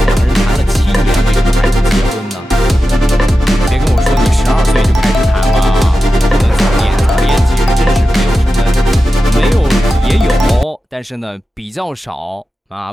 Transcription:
0.00 0.54 D1 loud
0.00 1.13 D3 medium
0.00 1.11 G3 medium
0.00 1.13 A#3 medium
0.00 0.54 D4 loud
0.00 0.54 F4 medium
0.00 2.67 F4 medium
0.00 0.54 G4 medium
0.00 0.54 A#4 medium
0.00 0.54 F5 loud
0.08 cross-stick medium
0.17 kick loud
0.17 closed hi-hat medium
0.36 snare loud
0.36 closed hi-hat medium
0.56 1.12 D1 loud
0.56 1.12 D4 medium
0.56 1.12 F4 medium
0.56 1.12 G4 medium
0.56 1.12 A#4 medium
0.56 1.12 G5 loud
0.56 kick medium
0.56 closed hi-hat medium
0.75 kick loud
0.75 closed hi-hat medium
0.95 cross-stick medium
0.95 closed hi-hat medium
1.14 2.08 D1 loud
1.14 5.78 C3 medium
1.14 2.68 G3 medium
1.14 2.68 A#3 medium
1.14 2.09 C4 medium
1.14 2.09 F4 medium
1.14 2.09 G4 medium
1.14 2.09 A#4 medium
1.14 2.09 F5 loud
1.14 closed hi-hat medium
1.14 ride soft
1.33 closed hi-hat medium
1.53 closed hi-hat medium
1.64 cross-stick medium
1.72 closed hi-hat medium
1.92 snare loud
1.92 closed hi-hat medium
2.11 closed hi-hat medium
2.31 closed hi-hat medium
2.50 2.68 D1 loud
2.50 2.68 C4 loud
2.50 2.68 F4 medium
2.50 2.68 G4 medium
2.50 2.68 A#4 medium
2.50 2.68 F5 loud
2.50 closed hi-hat medium
2.70 3.66 D1 loud
2.70 4.24 F3 medium
2.70 5.79 A3 medium
2.70 3.65 C4 medium
2.70 4.24 D4 medium
2.70 3.65 D4 medium
2.70 kick loud
2.70 closed hi-hat medium
2.70 ride soft
2.89 closed hi-hat medium
3.09 closed hi-hat medium
3.20 cross-stick medium
3.28 kick loud
3.28 closed hi-hat medium
3.48 snare loud
3.48 closed hi-hat medium
3.67 4.24 D1 loud
3.67 3.80 G5 medium
3.67 kick medium
3.67 closed hi-hat medium
3.87 kick loud
3.87 closed hi-hat medium
3.98 4.09 F5 medium
4.06 cross-stick medium
4.06 closed hi-hat medium
4.17 4.28 A5 medium
4.26 5.21 D1 loud
4.26 8.89 G3 medium
4.26 5.21 C4 medium
4.26 5.21 E4 medium
4.26 5.80 E4 medium
4.26 5.21 G4 medium
4.26 5.21 A4 medium
4.26 5.21 E5 loud
4.26 kick loud
4.26 closed hi-hat medium
4.26 ride soft
4.45 closed hi-hat medium
4.65 closed hi-hat medium
4.76 cross-stick medium
4.84 kick loud
4.84 closed hi-hat medium
4.95 5.01 A5 medium
5.04 5.11 A5 medium
5.04 snare loud
5.04 closed hi-hat medium
5.15 5.20 E5 medium
5.23 5.80 D1 loud
5.23 5.80 C4 medium
5.23 5.79 G4 medium
5.23 5.80 A4 medium
5.23 5.30 E5 medium
5.23 5.80 G5 loud
5.23 kick loud
5.23 closed hi-hat medium
5.43 5.49 G5 medium
5.43 closed hi-hat medium
5.53 5.59 G5 medium
5.62 closed hi-hat medium
5.81 6.77 D1 loud
5.81 7.36 D3 medium
5.81 8.90 A#3 medium
5.81 10.45 F4 medium
5.81 kick loud
5.81 closed hi-hat medium
5.81 ride soft
6.01 closed hi-hat medium
6.21 closed hi-hat medium
6.31 cross-stick medium
6.40 kick loud
6.40 closed hi-hat medium
6.60 snare loud
6.60 closed hi-hat medium
6.79 7.36 D1 loud
6.79 7.35 D4 medium
6.79 7.35 F4 medium
6.79 7.35 G4 medium
6.79 7.35 A#4 medium
6.79 6.92 G5 medium
6.79 7.35 G5 loud
6.79 kick medium
6.79 closed hi-hat medium
6.98 kick loud
6.98 closed hi-hat medium
7.09 7.20 F5 medium
7.18 cross-stick medium
7.18 closed hi-hat medium
7.29 7.40 A5 medium
7.37 8.33 D1 loud
7.37 8.92 C3 medium
7.37 8.33 C4 medium
7.37 8.33 F4 medium
7.37 8.33 G4 medium
7.37 8.33 A#4 medium
7.37 8.33 F5 loud
7.37 kick loud
7.37 closed hi-hat medium
7.37 ride soft
7.57 closed hi-hat medium
7.68 7.79 G5 medium
7.77 closed hi-hat medium
7.87 cross-stick medium
7.96 8.51 F5 medium
7.96 kick loud
7.96 closed hi-hat medium
8.15 snare loud
8.15 closed hi-hat medium
8.35 8.92 D1 loud
8.35 8.91 C4 medium
8.35 8.91 F4 medium
8.35 8.91 G4 medium
8.35 8.91 A#4 medium
8.35 8.91 G5 loud
8.35 kick loud
8.35 closed hi-hat medium
8.54 closed hi-hat medium
8.74 closed hi-hat medium
8.93 9.89 D1 loud
8.93 10.48 D3 medium
8.93 10.48 A3 medium
8.93 9.89 C4 medium
8.93 10.63 C4 medium
8.93 9.89 D4 medium
8.93 9.89 F4 medium
8.93 9.89 A4 medium
8.93 kick loud
8.93 closed hi-hat medium
8.93 ride medium
9.13 closed hi-hat medium
9.32 closed hi-hat medium
9.43 cross-stick medium
9.52 kick loud
9.52 closed hi-hat medium
9.71 snare loud
9.71 closed hi-hat medium
9.91 10.47 D1 loud
9.91 10.47 C4 medium
9.91 10.47 D4 medium
9.91 10.47 F4 medium
9.91 10.47 A4 medium
9.91 10.47 E5 loud
9.91 10.03 G5 medium
9.91 kick medium
9.91 closed hi-hat medium
10.10 kick loud
10.10 closed hi-hat medium
10.21 10.32 F5 medium
10.30 cross-stick medium
10.30 closed hi-hat medium
10.40 10.52 A5 medium
10.49 10.63 D1 loud
10.49 10.63 E3 medium
10.49 10.63 A3 medium
10.49 10.63 C4 medium
10.49 10.63 E4 medium
10.49 10.63 G4 medium
10.49 10.63 A4 medium
10.49 10.63 E5 loud
10.49 kick loud
10.49 closed hi-hat medium
10.49 ride soft

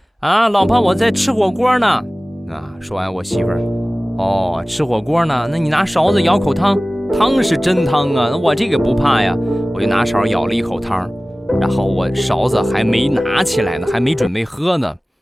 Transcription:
0.59 3.30 G1 soft
0.59 3.30 G2 soft
0.59 3.29 B3 soft
0.59 3.30 E4 soft
0.59 3.30 G4 soft
0.59 3.31 D5 soft
3.31 6.02 A#1 soft
3.31 6.02 A#2 soft
3.31 6.01 A#3 soft
3.31 6.01 F4 soft
3.31 6.02 A4 soft
3.31 5.37 D5 medium
5.39 6.03 D5 soft
6.06 8.75 G1 soft
6.06 8.75 G2 soft
6.06 6.90 B3 soft
6.06 6.90 E4 soft
6.06 6.74 G4 soft
6.06 6.77 B4 medium
6.06 6.91 D5 medium
6.75 7.08 G4 medium
7.09 7.37 B3 soft
7.09 7.37 E4 soft
7.09 7.37 G4 soft
7.09 7.73 A4 medium
7.09 7.38 D5 medium
7.42 8.54 B3 soft
7.42 8.54 E4 soft
7.42 8.45 G4 soft
7.42 8.54 E5 soft
7.77 8.03 B4 medium
8.05 8.11 B4 soft
8.10 8.45 A4 medium
8.46 8.73 G4 medium
8.71 8.79 A4 medium
8.78 11.47 A#1 soft
8.78 11.47 A#2 soft
8.78 9.62 A#3 medium
8.78 9.48 D4 soft
8.78 9.62 F4 soft
8.78 9.14 A#4 medium
8.78 9.63 D5 medium
9.11 9.44 A4 medium
9.47 11.14 D4 soft
9.47 9.81 A4 medium
9.81 10.09 A#3 soft
9.81 10.09 F4 soft
9.81 10.09 A4 soft
9.81 10.09 D5 medium
10.14 11.26 A#3 soft
10.14 11.26 F4 soft
10.14 11.26 A4 soft
10.14 11.27 D5 soft
11.49 14.20 C2 soft
11.49 14.19 C3 soft
11.49 12.34 G3 medium
11.49 12.34 C4 soft
11.49 12.53 E4 soft
11.49 11.51 B4 medium
11.49 12.35 B4 medium
12.18 12.53 G4 medium
12.51 12.81 G3 medium
12.51 12.81 C4 soft
12.51 12.82 E4 soft
12.51 13.22 A4 medium
12.51 12.82 B4 medium
12.86 13.98 G3 medium
12.86 13.98 C4 soft
12.86 13.99 E4 soft
12.86 13.16 B4 medium
13.17 13.54 B4 medium
13.53 13.89 A4 medium
13.87 14.23 G4 medium
14.20 14.27 D2 soft
14.20 14.27 D3 soft
14.20 14.27 F#3 soft
14.20 14.27 C4 medium
14.20 14.27 D4 soft
14.20 14.27 B4 medium

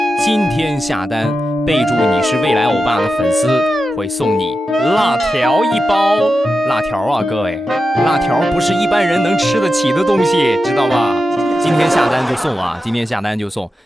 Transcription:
0.00 0.42 F3 medium
0.00 0.17 D4 medium
0.00 1.94 F4 medium
0.00 0.94 G#5 medium
0.18 1.94 D4 medium
0.47 1.17 A#2 medium
1.23 1.69 D3 medium
1.70 1.98 D#3 medium
1.74 2.27 F5 medium
1.97 2.66 F3 medium
1.97 2.70 C4 medium
1.97 3.18 D#4 medium
1.97 2.43 A4 medium
2.27 2.48 D#5 medium
2.44 4.21 A4 medium
2.44 2.72 G#5 medium
2.71 3.41 C4 medium
2.71 2.96 F5 medium
2.97 3.06 A#4 medium
2.97 3.06 C5 medium
2.97 3.21 D#5 medium
3.18 4.66 D#4 medium
3.23 3.47 C#5 medium
3.45 4.15 C3 medium
3.45 3.92 D#5 medium
4.22 4.90 C4 medium
4.22 4.93 A4 medium
4.68 4.93 D#4 medium
4.73 5.29 F5 medium
4.97 5.65 D#3 medium
4.97 5.20 A#3 medium
5.20 6.17 C#4 soft
5.29 5.47 D#5 medium
5.43 7.19 D#4 medium
5.43 5.73 A#5 medium
5.72 6.40 G3 medium
5.72 5.97 F5 medium
5.95 6.19 D#5 medium
6.18 7.66 C#4 medium
6.18 6.47 C#5 medium
6.45 7.13 A#2 medium
6.45 6.90 D#5 medium
7.20 7.88 G3 medium
7.20 7.91 D#4 medium
7.67 7.91 C#4 medium
7.67 7.76 C5 medium
7.67 7.76 D#5 medium
7.67 8.40 G5 medium
7.95 8.63 A#2 medium
7.95 8.68 F3 medium
7.95 9.14 D4 medium
7.95 8.41 F4 medium
7.95 10.89 G#4 medium
8.41 10.17 F4 medium
8.41 8.49 C5 medium
8.41 8.48 D5 medium
8.41 9.44 F5 medium
8.69 9.37 F3 medium
9.15 10.63 D4 medium
9.42 10.11 A#2 medium
9.42 10.14 C5 medium
10.17 10.85 F3 medium
10.17 12.08 F4 medium
10.17 10.67 A#4 medium
10.65 10.88 D4 soft
10.65 10.89 G4 medium
10.90 11.59 A#2 medium
10.90 10.96 C4 medium
10.90 10.98 D4 medium
10.90 11.35 D4 medium
10.90 11.37 F4 medium
11.37 12.08 D4 medium
11.37 12.08 F4 medium
11.66 12.08 F3 medium

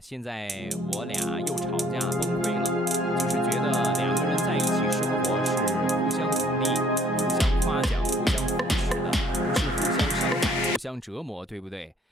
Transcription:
0.50 7.36 C3 medium
0.50 7.36 F3 medium
0.50 7.36 G#3 medium
0.50 10.76 C4 medium
0.50 3.92 F4 medium
0.50 7.36 G#4 medium
0.50 closed hi-hat medium
0.71 closed hi-hat soft
0.86 10.76 G#4 medium
0.86 10.76 G#5 medium
0.93 closed hi-hat medium
0.99 5.05 F5 medium
1.14 closed hi-hat soft
1.18 closed hi-hat medium
1.22 closed hi-hat medium
1.47 closed hi-hat medium
1.58 closed hi-hat soft
1.79 closed hi-hat medium
2.01 closed hi-hat soft
2.12 closed hi-hat soft
2.22 closed hi-hat medium
2.44 closed hi-hat soft
2.66 closed hi-hat medium
2.87 closed hi-hat soft
2.91 closed hi-hat medium
2.94 closed hi-hat medium
3.20 closed hi-hat medium
3.30 closed hi-hat soft
3.52 closed hi-hat medium
3.74 closed hi-hat soft
3.85 closed hi-hat soft
3.95 7.37 D#4 medium
3.95 closed hi-hat medium
4.17 closed hi-hat soft
4.38 closed hi-hat medium
4.60 closed hi-hat soft
4.64 closed hi-hat medium
4.67 closed hi-hat medium
4.92 8.89 D#5 medium
4.92 closed hi-hat medium
5.03 closed hi-hat soft
5.25 closed hi-hat medium
5.46 closed hi-hat soft
5.57 closed hi-hat soft
5.68 closed hi-hat medium
5.89 closed hi-hat soft
6.11 closed hi-hat medium
6.32 closed hi-hat soft
6.36 closed hi-hat medium
6.40 closed hi-hat medium
6.65 closed hi-hat medium
6.76 closed hi-hat soft
6.97 closed hi-hat medium
7.19 closed hi-hat soft
7.30 closed hi-hat soft
7.40 10.76 C3 medium
7.40 10.76 F3 medium
7.40 10.76 G#3 medium
7.40 10.76 F4 medium
7.40 10.76 G#4 medium
7.40 kick medium
7.40 snare soft
7.40 closed hi-hat medium
7.40 riser medium
7.62 closed hi-hat medium
7.84 kick medium
7.84 cross-stick medium
7.84 snare soft
7.84 closed hi-hat medium
7.88 10.76 F5 medium
8.05 closed hi-hat soft
8.09 closed hi-hat medium
8.12 closed hi-hat medium
8.27 kick medium
8.27 snare medium
8.38 closed hi-hat medium
8.48 closed hi-hat medium
8.59 cross-stick medium
8.70 kick medium
8.70 snare medium
8.70 closed hi-hat medium
8.91 cross-stick medium
8.91 closed hi-hat soft
9.13 kick medium
9.13 snare medium
9.13 closed hi-hat medium
9.35 closed hi-hat medium
9.56 kick loud
9.56 cross-stick medium
9.56 snare medium
9.56 closed hi-hat medium
9.78 closed hi-hat soft
9.82 closed hi-hat medium
9.85 closed hi-hat medium
9.99 kick loud
9.99 snare medium
10.11 closed hi-hat medium
10.21 closed hi-hat medium
10.32 cross-stick medium
10.43 kick medium
10.43 snare medium
10.43 closed hi-hat medium
10.64 closed hi-hat medium

